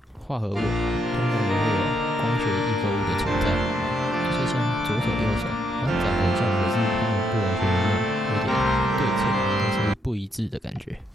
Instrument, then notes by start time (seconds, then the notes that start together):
pipe organ
0.56 A#1 A#2 A#3 D4 F4
1.02 C3
1.49 D#3 A#4
1.94 D3
2.37 A#2 A#4
2.82 G2
3.26 F1 F2 A3 D4 C5
3.69 C3
4.12 F3 D5
4.55 D3
4.99 A#1 A#2 A#3 D4
5.43 A#3
5.87 F1 F2 A3 C4 F4
6.30 G2
6.73 A#2 A4
7.16 A2
7.59 A#2 A4
8.03 D3
8.47 C2 C3 G3 C4 A#4
8.90 A2
9.32 G2 C5
9.74 E2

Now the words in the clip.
化合物通常也会有光学异构物的存在。嗯，就是像左手右手好像长得很像，可是它们不完全一样，有点对称，但是不一致的感觉。